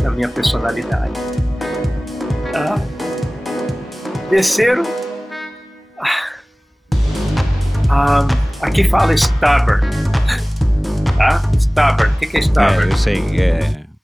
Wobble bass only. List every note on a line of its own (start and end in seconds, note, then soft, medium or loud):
0.00 0.11 G#1 medium
0.36 0.57 G#1 medium
0.59 0.80 G#1 loud
0.82 1.13 G#1 medium
1.61 1.95 G#1 medium
2.21 2.42 G#1 loud
2.44 2.65 G#1 loud
2.67 2.75 G#1 loud
3.00 3.21 F#1 medium
3.23 3.44 G#1 loud
3.46 3.80 G#1 medium
4.05 4.26 G#1 medium
4.28 4.49 G#1 loud
4.52 4.83 G#1 loud
6.92 7.37 G#1 loud
8.67 8.98 G#1 loud
9.82 10.03 G#1 loud
10.61 11.06 G#1 loud
12.36 12.67 G#1 loud
12.92 13.36 G#1 loud
13.38 13.60 G#1 loud